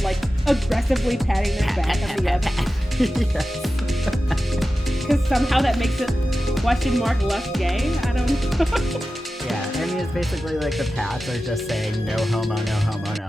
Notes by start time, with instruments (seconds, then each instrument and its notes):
Already playing: analog synth pad F#3 G#4 C#5 F5
0.00 analog synth bass D#1, synth stab C#4 D#4 F4 F#4 G#4
0.12 snare, closed hi-hat, cabasa
0.23 analog synth bass D#1, synth stab C#4 D#4 F4 F#4 G#4, finger snap, kick, cabasa, shaker
0.37 analog synth bass D#1, snare, high conga, cabasa
0.47 open hi-hat, low conga, cabasa, shaker
0.61 synth stab C#4 D#4 F4 F#4 G#4, closed hi-hat, cabasa
0.72 kick, snare, high conga, cabasa, shaker
0.85 snare, closed hi-hat
0.96 analog synth bass D#1, synth stab C#4 D#4 F4 F#4 G#4, finger snap, open hi-hat, low conga, cabasa, shaker
1.10 closed hi-hat, high conga, low conga, cabasa
1.20 analog synth bass D#1, kick, cabasa, shaker
1.35 snare, closed hi-hat, cabasa
1.45 open hi-hat, cabasa, shaker
1.58 analog synth bass A#1, synth stab C#4 D#4 F4 F#4 G#4, closed hi-hat, high conga, cabasa
1.69 kick, snare, cabasa
1.84 synth stab C#4 D#4 F4 F#4 G#4, finger snap, closed hi-hat, cabasa
1.94 analog synth bass F1, synth stab C4 D#4 F4 G#4 D#5, analog synth pad F4 C5 D#5, open hi-hat, high conga, cabasa, shaker
2.08 closed hi-hat, cabasa
2.18 analog synth bass F1, synth stab C4 D#4 F4 G#4 C5, violin section D#6, finger snap, kick, cabasa, shaker
2.32 analog synth bass F1, high conga
2.42 snare, open hi-hat, low conga, cabasa, shaker
2.57 synth stab C4 D#4 F4 G#4 C5, closed hi-hat, cabasa
2.66 kick, snare, high conga, cabasa, shaker
2.81 closed hi-hat
2.91 analog synth bass F1, synth stab C4 D#4 F4 G#4 C5, open hi-hat, low conga, cabasa, shaker
3.06 closed hi-hat, high conga, low conga, cabasa
3.15 kick, open hi-hat, cabasa
3.30 analog synth bass C2, closed hi-hat
3.40 open hi-hat, cabasa, shaker
3.54 closed hi-hat, high conga, cabasa
3.64 synth stab C4 D#4 F4 G#4 C5, kick, snare, cabasa, shaker
3.79 finger snap, closed hi-hat, cabasa
3.88 analog synth bass F1, synth stab C4 D#4 F4 G#4 C5, open hi-hat, high conga, cabasa, shaker
4.03 snare, closed hi-hat, cabasa
4.13 analog synth bass F1, synth stab C4 D#4 F4 G#4 C5, finger snap, kick, cabasa, shaker
4.27 analog synth bass F1, snare, high conga
4.37 open hi-hat, low conga, cabasa, shaker
4.52 synth stab C4 D#4 F4 G#4 C5, closed hi-hat, cabasa
4.62 kick, snare, high conga, cabasa, shaker
4.76 snare, closed hi-hat
4.86 analog synth bass F1, synth stab C4 D#4 F4 G#4 C5, open hi-hat, low conga, cabasa, shaker
5.00 closed hi-hat, high conga, low conga, cabasa
5.11 analog synth bass F1, kick, cabasa, shaker
5.25 snare, closed hi-hat
5.35 open hi-hat, cabasa, shaker
5.49 analog synth bass C2, closed hi-hat, high conga, cabasa
5.59 synth stab C4 D#4 F4 G#4 C5, kick, snare, cabasa, shaker
5.74 finger snap, closed hi-hat, cabasa
5.83 analog synth bass A#1, synth stab C4 D#4 F4 G#4 C5, analog synth pad F5, open hi-hat, high conga, cabasa, shaker
5.98 closed hi-hat, cabasa
6.08 analog synth bass F1, synth stab C4 D#4 F4 G#4 C5, finger snap, kick, cabasa, shaker
6.22 analog synth bass F1, high conga
6.32 snare, open hi-hat, low conga, cabasa, shaker
6.47 synth stab C4 D#4 F4 G#4 C5, closed hi-hat, cabasa
6.56 kick, snare, high conga, cabasa, shaker
6.71 closed hi-hat
6.81 analog synth bass F1, synth stab C4 D#4 F4 G#4 C5, snare, open hi-hat, low conga, cabasa, shaker
6.95 closed hi-hat, high conga, low conga, cabasa
7.06 kick, snare, cabasa, shaker
7.20 analog synth bass C2, closed hi-hat
7.29 open hi-hat, cabasa, shaker
7.45 closed hi-hat, high conga, cabasa
7.54 synth stab C4 D#4 F4 G#4 C5, kick, snare, cabasa, shaker
7.69 finger snap, closed hi-hat, cabasa
7.79 analog synth bass F1, synth stab C4 D#4 F4 G#4 C5, open hi-hat, high conga, cabasa, shaker
7.93 snare, closed hi-hat, cabasa
8.03 analog synth bass F1, synth stab C4 D#4 F4 G#4 C5, finger snap, kick, cabasa, shaker
8.17 analog synth bass F1, snare, closed hi-hat, high conga, cabasa
8.27 snare, open hi-hat, low conga, cabasa, shaker
8.42 synth stab C4 D#4 F4 G#4 C5, snare, closed hi-hat, cabasa
8.51 kick, snare, high conga, cabasa, shaker
8.66 snare, closed hi-hat, cabasa, shaker
8.76 analog synth bass F1, synth stab C4 D#4 F4 G#4 C5, finger snap, snare, open hi-hat, low conga, cabasa
8.90 closed hi-hat, high conga, low conga, cabasa, shaker
9.01 snare, cabasa, shaker
9.14 snare, closed hi-hat, cabasa
9.25 open hi-hat, cabasa, shaker
9.40 snare, closed hi-hat, high conga, cabasa, shaker
9.49 synth stab C4 D#4 F4 G#4 C5, snare, cabasa
9.64 finger snap, closed hi-hat, cabasa, shaker
9.73 synth stab C4 D#4 F4 G#4 C5, soft synth lead G#4, snare, open hi-hat, high conga, cabasa, shaker
9.89 closed hi-hat, cabasa
9.98 analog synth pad D#3 F#3 G#4 A#4 C#5 F5, violin section G#6, impact, shaker
10.12 high conga
10.23 soft synth lead A#4, snare, open hi-hat, low conga, shaker
10.37 closed hi-hat
10.47 high conga, shaker
10.62 closed hi-hat
10.72 open hi-hat, low conga, shaker
10.86 closed hi-hat, high conga, low conga
10.96 soft synth lead F#4, open hi-hat
11.11 closed hi-hat
11.20 open hi-hat, shaker
11.35 closed hi-hat, high conga
11.45 shaker
11.59 closed hi-hat
11.69 open hi-hat, high conga, shaker
11.84 snare, closed hi-hat
11.93 soft synth lead F#4, shaker
12.07 snare, high conga
12.18 soft synth lead F4, open hi-hat, low conga, shaker
12.32 closed hi-hat
12.43 high conga, shaker
12.57 snare, closed hi-hat
12.67 open hi-hat, low conga, shaker
12.81 closed hi-hat, high conga, low conga
12.92 shaker
13.05 snare, closed hi-hat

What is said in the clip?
like aggressively patting their back on the other. yes. Because somehow that makes it question mark less gay. I don't know. Yeah, I mean it's basically like the pats are just saying no homo, no homo, no